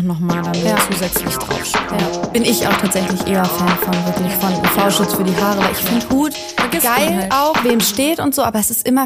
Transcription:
0.30 sub bass F1, acid bass F2, ambient pad F4, kick, shaker
0.36 ambient pad D#5
0.44 shaker
0.54 acid bass F3, open hi-hat
0.68 sub bass C2, shaker
0.78 acid bass F2, kick, clap, shaker
0.84 ambient pad G#5
0.92 acid bass F2, snare, shaker
1.02 sub bass F1, acid bass G2, open hi-hat
1.16 acid bass F2, kick, cross-stick, shaker
1.26 acid bass C3, kick, shaker
1.40 sub bass F1, acid bass F2, open hi-hat, shaker
1.51 acid bass F2, cross-stick, open hi-hat
1.65 shaker
1.75 acid bass F2, kick, cross-stick, clap, shaker
1.89 sub bass F1, shaker
1.99 acid bass F3, snare, open hi-hat
2.13 shaker
2.23 sub bass F1, acid bass F2, kick, shaker
2.37 acid bass F2, shaker
2.48 acid bass G2, open hi-hat
2.61 sub bass C2, acid bass F2, shaker
2.72 acid bass C3, kick, clap, shaker
2.85 acid bass F2, snare, shaker
2.96 sub bass F1, acid bass F2, open hi-hat
3.10 kick, cross-stick, shaker
3.20 acid bass F2, kick, shaker
3.34 sub bass F1, shaker
3.44 acid bass F3, open hi-hat
3.58 shaker
3.68 acid bass F2, kick, clap, open hi-hat, shaker
3.82 sub bass F1, acid bass F2, cross-stick, shaker
3.93 acid bass G2, snare, open hi-hat
4.06 acid bass F2, shaker
4.17 sub bass F1, acid bass C3, analog synth pad F3 D#4 G#4, kick, shaker
4.30 acid bass F2, shaker
4.41 acid bass F2, open hi-hat
4.55 sub bass C2, shaker
4.65 acid bass F2, kick, clap, shaker
4.79 snare, shaker
4.89 sub bass F1, acid bass F3, open hi-hat
5.03 kick, cross-stick, shaker
5.14 acid bass F2, kick, shaker
5.27 sub bass F1, acid bass F2, open hi-hat, shaker
5.38 acid bass G2, cross-stick, open hi-hat
5.51 acid bass F2, shaker
5.62 acid bass C3, kick, cross-stick, clap, shaker
5.76 sub bass F1, acid bass F2, shaker
5.86 acid bass F2, snare, open hi-hat
6.00 shaker
6.10 kick, shaker
6.24 shaker
6.35 open hi-hat
6.49 shaker
6.59 kick, clap, shaker
6.73 snare, shaker
6.83 open hi-hat
6.97 kick, cross-stick, shaker
7.07 kick, shaker
7.21 shaker
7.31 open hi-hat
7.45 shaker
7.56 kick, clap, open hi-hat, shaker
7.69 cross-stick, shaker
7.80 snare, open hi-hat
7.94 shaker

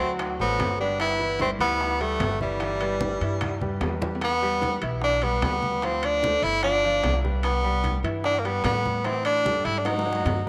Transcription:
Already playing: tenor saxophone A3 C4
0.00 upright bass D2, grand piano F#3 F#4 F#5
0.19 high bongo, high conga, high timbale
0.39 upright bass A1, tenor saxophone F#3 B3, grand piano A3 A4 C5, high bongo, high conga
0.59 upright bass G1, grand piano A3 A4 C5, high bongo, low bongo, high conga, high timbale, low timbale
0.79 grand piano G3 G4 B4, tenor saxophone B3 D4, high bongo
1.00 tenor saxophone B3 E4, high bongo, high conga, high timbale
1.20 grand piano E3 E4 E5, high conga
1.39 grand piano G3 G4 B4, tenor saxophone A3 C4, high bongo, high conga, high timbale, low timbale
1.59 upright bass D2, grand piano E3 E4 E5, tenor saxophone G3 B3, high conga, high timbale
1.81 high bongo, high conga
2.00 tenor saxophone E3 A3, grand piano G3 G4 B4, high conga, high timbale
2.20 upright bass G1, high bongo, low bongo, high conga, high timbale, low timbale
2.40 grand piano E3 E4 E5, tenor saxophone E3 G3, high conga
2.60 grand piano E3 E4 E5, high bongo, high conga, high timbale
2.80 grand piano G3 G4 B4, high bongo, high conga, high timbale
3.01 high bongo, high conga, low timbale
3.21 upright bass G2, grand piano E3 E4 E5, high conga, high timbale
3.41 high bongo, high conga, high timbale
3.61 grand piano G3 G4 B4, high bongo, high conga
3.81 upright bass E2, grand piano G3 G4 B4, high bongo, low bongo, high timbale, low timbale
4.01 grand piano G3 G4 B4, high bongo, low conga, high timbale
4.15 low timbale
4.21 tenor saxophone B3, high bongo, high conga, high timbale
4.42 grand piano G3 G4 B4, high conga
4.62 high bongo, high conga, high timbale, low timbale
4.82 upright bass B1, grand piano E3 E4 E5, high conga, high timbale
5.02 tenor saxophone D4, high bongo, high conga
5.22 grand piano G3 G4 B4, tenor saxophone B3, high conga, high timbale
5.42 upright bass D2, grand piano G3 G4 B4, tenor saxophone B3, high bongo, low bongo, high conga, high timbale, low timbale
5.63 high conga
5.82 grand piano F3 F4 F5, tenor saxophone C4, high bongo, high conga, high timbale
6.03 tenor saxophone D4, high bongo, high conga, high timbale
6.23 grand piano A3 A4 C5, high bongo, high conga, low timbale
6.42 upright bass G1, tenor saxophone E4, high conga, high timbale
6.63 grand piano F3 F4 F5, tenor saxophone D4, high bongo, high conga, high timbale
6.83 grand piano F3 F4 F5, high bongo, high conga
7.03 upright bass C2, high bongo, low bongo, high conga, high timbale, low timbale
7.23 grand piano G3 G4 B4, high bongo, high conga
7.43 tenor saxophone B3, high bongo, high conga, high timbale
7.64 grand piano G3 G4 B4, high conga
7.84 high bongo, high conga, high timbale, low timbale
8.03 upright bass G2, grand piano E3 E4 E5, high conga, high timbale
8.24 tenor saxophone D4, high bongo, high conga
8.39 tenor saxophone A#3
8.45 grand piano G3 G4 B4, tenor saxophone B3, high conga, high timbale
8.64 upright bass A2, grand piano G3 G4 B4, tenor saxophone B3, high bongo, low bongo, high conga, high timbale, low timbale
8.86 high conga
9.04 grand piano E3 E4 E5, tenor saxophone C4, high bongo, high conga, high timbale
9.25 tenor saxophone D4, high bongo, high conga, high timbale
9.45 grand piano G3 G4 A4, high bongo, high conga, low timbale
9.65 upright bass G#2, tenor saxophone E4, high conga, high timbale
9.79 tenor saxophone D4
9.85 grand piano F#3 F#4 F#5, tenor saxophone D#4, high bongo, high conga, high timbale
9.99 high bongo
10.06 grand piano F#3 F#4 F#5, high conga
10.13 high bongo
10.25 upright bass G2, low bongo, high conga, high timbale, low timbale

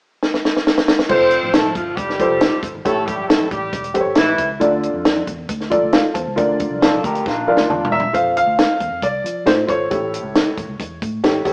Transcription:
0.23 snare
0.34 snare
0.45 snare
0.57 snare
0.67 snare
0.78 snare
0.88 snare
0.99 snare
1.09 fingered electric bass F1, horn section C4 C5, upright piano F4 A4 C5, kick, crash, low conga
1.31 closed hi-hat
1.43 fingered electric bass A1, high conga
1.53 horn section A3 A4, snare, closed hi-hat
1.65 high conga
1.75 fingered electric bass G1, horn section F3 F4, kick, closed hi-hat, low conga
1.96 fingered electric bass F1, horn section G3 G4, kick, closed hi-hat, muted conga, low conga
2.10 snare
2.19 upright piano F4 A4 C5, kick, closed hi-hat, high conga
2.30 fingered electric bass F1
2.41 snare, closed hi-hat
2.63 fingered electric bass G1, kick, closed hi-hat
2.74 fingered electric bass G#1
2.85 fingered electric bass A1, upright piano A2 G4 A4 C#5, horn section A3 A4, kick, closed hi-hat, muted conga, low conga
3.06 horn section G3 G4, kick, closed hi-hat, muted conga
3.17 fingered electric bass G1, high conga
3.28 horn section A3 A4, snare, closed hi-hat
3.39 high conga
3.50 fingered electric bass A1, horn section G3 G4, kick, closed hi-hat, low conga
3.73 fingered electric bass E1, kick, closed hi-hat, muted conga, low conga
3.84 closed hi-hat
3.94 upright piano G4 A4 C5, kick, closed hi-hat, muted conga, high conga
4.01 upright piano C#5
4.06 fingered electric bass G1
4.15 fingered electric bass A1, horn section E3 E4, snare, closed hi-hat, muted conga
4.38 fingered electric bass C#2, kick, closed hi-hat, muted conga
4.60 fingered electric bass D2, upright piano D3 F4 A4 D5, kick, closed hi-hat, muted conga, low conga
4.83 closed hi-hat
4.94 fingered electric bass F2, high conga
5.05 snare, closed hi-hat
5.16 high conga
5.27 fingered electric bass E2, kick, closed hi-hat, muted conga, low conga
5.49 fingered electric bass D2, kick, closed hi-hat, low conga
5.61 snare
5.70 upright piano F4 A4 D5, kick, closed hi-hat, high conga
5.83 fingered electric bass D2
5.93 upright piano A4 F5, snare, closed hi-hat, muted conga
6.14 fingered electric bass E2, upright piano C5 A5, kick, closed hi-hat
6.27 fingered electric bass C#2
6.36 fingered electric bass D2, upright piano D3 F4 A#4 D5, kick, closed hi-hat, muted conga, low conga
6.59 kick, closed hi-hat, muted conga
6.71 fingered electric bass C2, high conga
6.82 clean electric guitar F4 A4, snare, closed hi-hat, muted conga
6.93 high conga
7.04 fingered electric bass D2, clean electric guitar G4 A#4, kick, closed hi-hat, muted conga, low conga
7.15 closed hi-hat
7.26 fingered electric bass A#1, clean electric guitar D4 F4, kick, snare, muted conga, low conga
7.47 upright piano F4 A#4 D5 F5, muted fingered electric bass stroke, high conga
7.57 fingered electric bass D2, snare
7.70 fingered electric bass E2, upright piano A5, mid tom
7.85 floor tom
7.92 fingered electric bass E2, grand piano E5, upright piano A#5
8.00 floor tom
8.13 fingered electric bass F2, upright piano F4 A4 C5, grand piano F5, kick, closed hi-hat
8.37 grand piano F5, closed hi-hat
8.46 fingered electric bass D2
8.59 snare, closed hi-hat
8.80 fingered electric bass E2, kick, closed hi-hat
8.91 fingered electric bass F2
9.02 fingered electric bass C2, grand piano D5, kick, closed hi-hat
9.24 fingered electric bass F3, closed hi-hat
9.46 fingered electric bass A2, upright piano F4 A4 C5, grand piano C5, snare, closed hi-hat
9.67 fingered electric bass G#1, upright piano F4 A4 C5, grand piano C#5, kick, closed hi-hat
9.91 fingered electric bass A1, upright piano A2 G4 A4 C#5, kick, closed hi-hat
10.14 closed hi-hat
10.23 fingered electric bass C#2
10.35 snare, closed hi-hat
10.58 fingered electric bass A1, kick, closed hi-hat
10.68 fingered electric bass C#2
10.79 fingered electric bass E2, kick, closed hi-hat
11.02 fingered electric bass A2, kick, closed hi-hat
11.23 fingered electric bass A1, upright piano G4 A4 C#5, snare, closed hi-hat
11.45 fingered electric bass C#2, upright piano G4 A4 C#5, kick, closed hi-hat

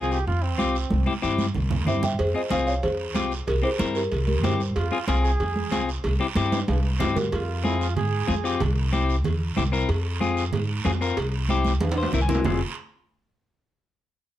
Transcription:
Already playing: upright bass C2, clean electric guitar C4 F4 G#4, trombone G#4
0.11 trombone G4, short guiro
0.27 upright bass F2, trombone F4, high conga, long guiro
0.43 trombone C4
0.58 upright bass C2, clean electric guitar C4 F4 G4, high conga, short guiro
0.75 short guiro
0.90 upright bass C2, high conga, long guiro
1.06 clean electric guitar C4 E4 G4, high conga
1.22 upright bass G2, clean electric guitar C4 E4 G4, short guiro
1.38 high conga, short guiro
1.55 upright bass C2, low conga, long guiro
1.71 low conga
1.86 upright bass G2, clean electric guitar C4 E4 G4, marimba C5 E5, low conga, short guiro
2.03 marimba E5 G5, low conga, short guiro
2.19 upright bass F2, marimba G#4 C5, cowbell, high conga, long guiro
2.34 clean electric guitar C4 F4 G#4, marimba C5 D#5
2.50 upright bass C2, clean electric guitar C4 F4 G#4, marimba C5 F5, cowbell, high conga, short guiro
2.67 marimba C#5 F5, short guiro
2.83 upright bass F2, marimba G#4 C5, cowbell, high conga, long guiro
3.14 upright bass C2, clean electric guitar C4 F4 G4, cowbell, high conga, short guiro
3.31 short guiro
3.47 upright bass C2, marimba G4 A#4, cowbell, high conga, long guiro
3.62 clean electric guitar C4 E4 G4, marimba G#4 C5
3.79 upright bass G2, clean electric guitar C4 E4 A#4, cowbell, high conga, short guiro
3.95 marimba G4 A#4, short guiro
4.12 upright bass C2, cowbell, high conga, long guiro
4.27 marimba G4 A#4, high conga
4.43 upright bass G2, clean electric guitar C4 E4 G4, marimba G4 C5, cowbell, high conga, low conga, low timbale, short guiro
4.60 short guiro
4.76 upright bass F2, trombone F4, cowbell, high conga, long guiro
4.92 clean electric guitar C4 F4 G#4
5.08 upright bass C2, clean electric guitar C4 F4 G#4, trombone F4, cowbell, high conga, short guiro
5.24 trombone G#4, short guiro
5.40 upright bass F2, cowbell, high conga, long guiro
5.56 high conga
5.72 upright bass C2, clean electric guitar C4 F4 G#4, cowbell, high conga, short guiro
5.89 short guiro
6.04 upright bass C2, cowbell, high conga, long guiro
6.20 clean electric guitar C4 E4 G4
6.35 upright bass G2, clean electric guitar C4 E4 G4, cowbell, high conga, short guiro
6.52 high conga, high timbale, short guiro
6.68 upright bass C2, cowbell, high conga, high timbale, long guiro
7.00 upright bass G2, clean electric guitar C4 E4 G4, cowbell, low conga, low timbale, short guiro
7.16 marimba G4 A#4, low conga, low timbale, short guiro
7.32 upright bass F2, trombone F4, cowbell, high conga, long guiro
7.64 clean electric guitar C4 F4 G#4, trombone E4, high conga, short guiro
7.80 trombone F4, short guiro
7.96 upright bass G#2, trombone G#4, cowbell, high conga, low conga, long guiro
8.27 upright bass F2, clean electric guitar C4 F4 G#4, high conga, short guiro
8.44 clean electric guitar C4 F4 G4, short guiro
8.60 upright bass C2, cowbell, high conga, low conga, long guiro
8.92 clean electric guitar C4 E4 G4, high conga, short guiro
9.09 short guiro
9.24 upright bass E2, cowbell, high conga, low conga, long guiro
9.57 upright bass C2, clean electric guitar C4 E4 G4, high conga, low conga, short guiro
9.72 clean electric guitar C4 E4 A#4, short guiro
9.89 upright bass F2, cowbell, high conga, long guiro
10.20 clean electric guitar C4 F4 G#4, high conga, short guiro
10.37 short guiro
10.53 upright bass G#2, cowbell, high conga, low conga, long guiro
10.85 upright bass F2, clean electric guitar C4 F4 G#4, high conga, low timbale, short guiro
11.01 clean electric guitar C4 F4 A#4, short guiro
11.17 upright bass C2, cowbell, high conga, long guiro
11.49 clean electric guitar C4 E4 G4, high conga, short guiro
11.65 high conga, short guiro
11.81 upright bass E2, cowbell, high conga, high timbale, long guiro
11.92 high timbale
11.98 clean electric guitar C5
12.03 low timbale
12.13 upright bass C2, clean electric guitar C4 E4 A#4 E5, low conga, short guiro
12.21 clean electric guitar G#5
12.28 clean electric guitar C4 E4 A#4, low conga, short guiro
12.35 low timbale
12.45 upright bass F1, clean electric guitar C4 F4 G#4, trombone G#4, low conga, low timbale, long guiro

